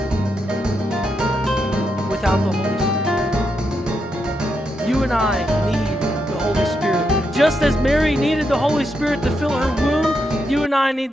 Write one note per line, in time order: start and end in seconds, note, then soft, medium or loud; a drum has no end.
0.00 0.13 C2 medium
0.10 0.57 G2 medium
0.10 0.62 C3 medium
0.10 0.47 A#3 soft
0.10 0.23 D#4 medium
0.10 0.47 D#4 soft
0.10 0.47 G4 soft
0.10 0.23 A#4 medium
0.10 0.24 C5 medium
0.10 0.23 D#5 medium
0.10 pandeiro medium
0.24 0.36 A#4 soft
0.24 0.36 C5 soft
0.24 0.37 D#5 soft
0.24 pandeiro soft
0.37 muted cavaquinho stroke soft
0.37 pandeiro medium
0.48 0.73 A#3 medium
0.48 0.73 D#4 medium
0.48 0.73 G4 medium
0.48 0.76 A#4 medium
0.48 0.76 C5 medium
0.48 0.75 D#5 medium
0.48 pandeiro medium
0.64 0.99 G2 medium
0.64 1.16 G2 medium
0.64 pandeiro medium
0.78 1.01 A#3 medium
0.78 1.01 D#4 medium
0.78 1.01 G4 medium
0.78 0.90 A#4 soft
0.78 0.90 C5 soft
0.78 0.91 D#5 soft
0.78 pandeiro soft
0.90 1.03 D#4 medium
0.90 1.04 F4 medium
0.90 1.03 A#4 medium
0.90 1.02 C5 medium
0.90 1.01 D#5 medium
0.90 pandeiro medium
1.02 1.15 C2 medium
1.02 1.53 A#3 medium
1.02 1.53 D#4 medium
1.02 1.54 G4 medium
1.02 1.18 G#4 medium
1.02 1.17 A#4 soft
1.02 1.16 C5 soft
1.02 1.16 D#5 soft
1.02 pandeiro medium
1.18 1.58 C2 medium
1.18 1.69 C3 medium
1.18 1.31 D#4 medium
1.18 1.31 A#4 medium
1.18 1.44 A#4 loud
1.18 1.31 C5 medium
1.18 1.32 D#5 medium
1.18 pandeiro medium
1.33 1.44 A#4 soft
1.33 1.44 C5 soft
1.33 1.44 D#5 soft
1.33 pandeiro soft
1.44 2.29 C5 medium
1.44 muted cavaquinho stroke soft
1.44 pandeiro medium
1.56 1.69 G2 medium
1.56 1.94 A#3 medium
1.56 1.94 D#4 medium
1.56 1.94 G4 medium
1.56 pandeiro medium
1.72 2.06 G2 medium
1.72 2.23 G2 medium
1.72 1.84 D#4 medium
1.72 1.84 A#4 medium
1.72 1.85 C5 medium
1.72 1.85 D#5 medium
1.72 pandeiro medium
1.86 1.96 A#4 soft
1.86 1.97 C5 soft
1.86 1.97 D#5 soft
1.86 pandeiro soft
1.96 2.14 A#3 medium
1.96 2.10 D#4 medium
1.96 2.14 D#4 medium
1.96 2.15 G4 medium
1.96 2.10 A#4 soft
1.96 2.10 C5 soft
1.96 2.09 D#5 soft
1.96 pandeiro medium
2.10 2.27 C2 medium
2.10 2.24 A#4 medium
2.10 2.24 C5 medium
2.10 2.23 D#5 medium
2.10 pandeiro medium
2.25 2.71 G2 medium
2.25 2.77 C3 medium
2.25 2.51 A#3 soft
2.25 2.38 D#4 medium
2.25 2.51 D#4 medium
2.25 2.52 G4 medium
2.25 2.38 A#4 medium
2.25 2.34 A#4 loud
2.25 2.38 C5 medium
2.25 2.39 D#5 medium
2.25 pandeiro medium
2.39 2.51 A#4 soft
2.39 2.51 C5 soft
2.39 2.52 D#5 soft
2.39 pandeiro soft
2.51 2.78 G#4 medium
2.51 muted cavaquinho stroke soft
2.51 pandeiro medium
2.64 3.01 A#3 medium
2.64 3.01 D#4 medium
2.64 3.01 G4 medium
2.64 2.92 A#4 medium
2.64 2.91 C5 medium
2.64 2.91 D#5 medium
2.64 pandeiro medium
2.79 3.14 G2 medium
2.79 3.31 G2 medium
2.79 3.08 G4 medium
2.79 pandeiro medium
2.93 3.04 A#4 soft
2.93 3.05 C5 soft
2.93 3.05 D#5 soft
2.93 pandeiro soft
3.04 3.28 A#3 medium
3.04 3.18 D#4 medium
3.04 3.29 D#4 medium
3.04 4.10 F4 medium
3.04 3.29 G4 medium
3.04 3.18 A#4 medium
3.04 3.17 C5 medium
3.04 3.16 D#5 medium
3.04 pandeiro medium
3.17 3.30 C2 medium
3.17 3.32 A#4 soft
3.17 3.31 C5 soft
3.17 3.31 D#5 soft
3.17 pandeiro medium
3.33 3.71 A#1 medium
3.33 3.84 A#2 medium
3.33 3.69 G#3 medium
3.33 3.69 C#4 medium
3.33 3.70 F4 medium
3.33 3.46 G#4 medium
3.33 3.46 C#5 medium
3.33 3.46 F5 medium
3.33 3.46 A#5 medium
3.33 pandeiro medium
3.47 3.58 C#5 soft
3.47 3.58 F5 soft
3.47 3.59 A#5 soft
3.47 pandeiro soft
3.58 muted cavaquinho stroke soft
3.58 pandeiro medium
3.71 3.84 F2 medium
3.71 4.08 G#3 medium
3.71 4.08 C#4 medium
3.71 4.09 F4 medium
3.71 pandeiro medium
3.86 4.38 F2 medium
3.86 4.21 F2 medium
3.86 3.99 G#4 medium
3.86 3.99 C#5 medium
3.86 4.00 F5 medium
3.86 4.00 A#5 medium
3.86 pandeiro medium
4.00 4.12 C#5 soft
4.00 4.13 F5 soft
4.00 4.13 A#5 soft
4.00 pandeiro soft
4.12 4.29 G#3 medium
4.12 4.29 C#4 medium
4.12 4.29 F4 medium
4.12 4.26 G#4 soft
4.12 4.26 C#5 soft
4.12 4.25 F5 medium
4.12 4.24 A#5 medium
4.12 pandeiro medium
4.24 4.41 C#2 medium
4.24 4.40 C#5 medium
4.24 4.39 F5 medium
4.24 4.39 A#5 medium
4.24 pandeiro medium
4.40 4.86 D#2 medium
4.40 4.92 D#3 medium
4.40 4.77 A#3 soft
4.40 4.77 C#4 medium
4.40 4.53 D#4 medium
4.40 4.77 G4 medium
4.40 4.53 G4 medium
4.40 4.54 C#5 medium
4.40 4.54 D#5 medium
4.40 pandeiro medium
4.54 4.66 G4 soft
4.54 4.67 C#5 soft
4.54 4.67 D#5 medium
4.54 pandeiro soft
4.66 muted cavaquinho stroke soft
4.66 pandeiro medium
4.78 5.16 A#3 medium
4.78 5.17 C#4 medium
4.78 5.17 G4 medium
4.78 5.07 G4 medium
4.78 5.06 C#5 medium
4.78 5.06 D#5 medium
4.78 pandeiro medium
4.93 5.28 A#1 medium
4.93 5.45 A#2 medium
4.93 pandeiro medium
5.08 5.20 G4 soft
5.08 5.21 C#5 soft
5.08 5.20 D#5 soft
5.08 pandeiro soft
5.19 5.43 A#3 medium
5.19 5.43 C#4 medium
5.19 5.33 D#4 medium
5.19 5.33 G4 medium
5.19 5.44 G4 medium
5.19 5.34 G4 medium
5.19 5.33 C#5 medium
5.19 5.32 D#5 medium
5.19 pandeiro medium
5.32 5.45 D#2 medium
5.32 5.47 F4 medium
5.32 5.47 G4 soft
5.32 5.47 C#5 soft
5.32 5.46 D#5 soft
5.32 pandeiro medium
5.48 5.88 G#1 medium
5.48 5.99 G#2 medium
5.48 5.73 F3 medium
5.48 5.74 C4 medium
5.48 5.73 D#4 medium
5.48 5.74 D#4 medium
5.48 5.60 F4 medium
5.48 5.61 G#4 medium
5.48 5.61 C5 medium
5.48 5.61 F5 medium
5.48 pandeiro medium
5.62 5.73 G#4 soft
5.62 5.73 C5 soft
5.62 5.73 F5 soft
5.62 pandeiro soft
5.73 6.56 D4 medium
5.73 muted cavaquinho stroke soft
5.73 pandeiro medium
5.85 5.99 D#2 medium
5.85 6.23 F3 medium
5.85 6.23 C4 medium
5.85 pandeiro medium
6.01 6.36 D#2 medium
6.01 6.53 D#3 medium
6.01 6.14 F4 medium
6.01 6.14 G#4 medium
6.01 6.14 C5 medium
6.01 6.14 F5 medium
6.01 pandeiro medium
6.16 6.28 G#4 soft
6.16 6.28 C5 soft
6.16 6.28 F5 soft
6.16 pandeiro soft
6.27 6.51 F3 medium
6.27 6.51 C4 medium
6.27 6.51 D#4 medium
6.27 6.41 F4 soft
6.27 6.41 G#4 soft
6.27 6.40 C5 medium
6.27 6.39 F5 medium
6.27 pandeiro medium
6.40 6.57 G#1 medium
6.40 6.54 G#4 medium
6.40 6.54 C5 medium
6.40 6.53 F5 medium
6.40 pandeiro medium
6.55 7.01 D#2 medium
6.55 7.07 G#2 medium
6.55 6.91 F3 medium
6.55 6.92 C4 medium
6.55 6.82 D#4 medium
6.55 6.92 D#4 medium
6.55 6.67 F4 medium
6.55 6.68 G#4 medium
6.55 6.68 C5 medium
6.55 6.68 F5 medium
6.55 pandeiro medium
6.69 6.80 G#4 soft
6.69 6.80 C5 soft
6.69 6.81 F5 soft
6.69 pandeiro soft
6.81 7.10 F4 medium
6.81 muted cavaquinho stroke soft
6.81 pandeiro medium
6.93 7.30 F3 medium
6.93 7.31 C4 medium
6.93 7.31 D#4 medium
6.93 7.21 G#4 medium
6.93 7.21 C5 medium
6.93 7.20 F5 medium
6.93 pandeiro medium
7.09 7.43 D#2 medium
7.09 7.60 D#3 medium
7.09 7.17 G4 medium
7.09 pandeiro medium
7.23 7.33 G#4 soft
7.23 7.34 C5 soft
7.23 7.35 F5 soft
7.23 pandeiro soft
7.34 7.51 F3 medium
7.34 7.51 C4 medium
7.34 7.52 D#4 medium
7.34 7.47 F4 medium
7.34 7.46 G#4 medium
7.34 8.39 G#4 medium
7.34 7.45 C5 medium
7.34 7.44 F5 medium
7.34 pandeiro medium
7.45 7.59 G1 medium
7.45 7.60 G#4 soft
7.45 7.60 C5 soft
7.45 7.60 F5 soft
7.45 pandeiro medium
7.61 8.02 F1 medium
7.61 8.14 F3 medium
7.61 7.99 C4 medium
7.61 7.99 D#4 medium
7.61 7.74 F4 medium
7.61 7.74 G#4 medium
7.61 7.99 G#4 medium
7.61 7.75 C5 medium
7.61 7.75 D#5 medium
7.61 pandeiro medium
7.76 7.87 G#4 soft
7.76 7.88 C5 soft
7.76 7.88 D#5 soft
7.76 pandeiro soft
7.88 muted cavaquinho stroke soft
7.88 pandeiro medium
8.00 8.13 C2 medium
8.00 8.38 C4 medium
8.00 8.38 D#4 medium
8.00 8.38 G#4 medium
8.00 pandeiro medium
8.16 8.50 C2 medium
8.16 8.68 C3 medium
8.16 8.28 F4 medium
8.16 8.29 G#4 medium
8.16 8.29 C5 medium
8.16 8.29 D#5 medium
8.16 pandeiro medium
8.30 8.41 G#4 soft
8.30 8.42 C5 soft
8.30 8.42 D#5 soft
8.30 pandeiro soft
8.41 8.59 C4 medium
8.41 8.59 D#4 medium
8.41 8.55 F4 medium
8.41 8.54 G#4 medium
8.41 8.59 G#4 medium
8.41 8.53 C5 medium
8.41 8.53 D#5 medium
8.41 pandeiro medium
8.54 8.70 A1 medium
8.54 8.68 G#4 soft
8.54 8.68 C5 medium
8.54 8.67 D#5 medium
8.54 pandeiro medium
8.69 9.16 A#1 medium
8.69 9.21 A#2 medium
8.69 8.95 F3 medium
8.69 8.95 G#3 soft
8.69 8.82 D4 medium
8.69 8.96 D4 medium
8.69 8.82 A#4 medium
8.69 8.82 D5 medium
8.69 8.82 G#5 medium
8.69 pandeiro medium
8.83 8.95 A#4 soft
8.83 8.95 D5 soft
8.83 8.95 G#5 soft
8.83 pandeiro soft
8.95 muted cavaquinho stroke soft
8.95 pandeiro medium
9.07 9.45 F3 medium
9.07 9.45 G#3 medium
9.07 9.46 D4 medium
9.07 9.36 A#4 medium
9.07 9.35 D5 medium
9.07 9.35 G#5 medium
9.07 pandeiro medium
9.23 9.74 F2 medium
9.23 9.58 F2 medium
9.23 pandeiro medium
9.37 9.49 A#4 soft
9.37 9.50 D5 soft
9.37 9.49 G#5 soft
9.37 pandeiro soft
9.49 9.65 F3 medium
9.49 9.66 G#3 soft
9.49 9.62 D4 medium
9.49 9.66 D4 medium
9.49 9.62 A#4 medium
9.49 9.62 D5 medium
9.49 9.60 G#5 medium
9.49 pandeiro medium
9.61 9.74 D2 medium
9.61 9.76 A#4 soft
9.61 9.75 C5 medium
9.61 9.76 D5 soft
9.61 9.75 G#5 soft
9.61 pandeiro medium
9.77 10.17 D#2 medium
9.77 10.28 D#3 medium
9.77 10.02 A#3 medium
9.77 9.90 D4 medium
9.77 10.02 D4 medium
9.77 10.03 G4 medium
9.77 9.90 G4 medium
9.77 10.03 D5 medium
9.77 9.90 D5 medium
9.77 9.90 D#5 medium
9.77 pandeiro medium
9.91 10.03 G4 soft
9.91 10.03 D5 soft
9.91 10.03 D#5 soft
9.91 pandeiro soft
10.03 10.66 D#5 medium
10.03 muted cavaquinho stroke soft
10.03 pandeiro medium
10.15 10.28 A#1 medium
10.15 10.52 A#3 medium
10.15 10.53 G4 medium
10.15 pandeiro medium
10.30 10.65 A#1 medium
10.30 10.66 A#2 medium
10.30 10.43 D4 medium
10.30 10.43 G4 medium
10.30 10.44 D5 medium
10.30 10.44 D#5 medium
10.30 pandeiro medium
10.45 10.56 G4 soft
10.45 10.57 D5 soft
10.45 10.56 D#5 soft
10.45 pandeiro soft
10.56 10.66 A#3 medium
10.56 10.66 D4 soft
10.56 10.66 D4 medium
10.56 10.66 G4 medium
10.56 10.66 D5 medium
10.56 10.66 D#5 medium
10.56 pandeiro medium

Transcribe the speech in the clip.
without the Holy Spirit. You and I need the Holy Spirit. Just as Mary needed the Holy Spirit to fill her womb, you and I need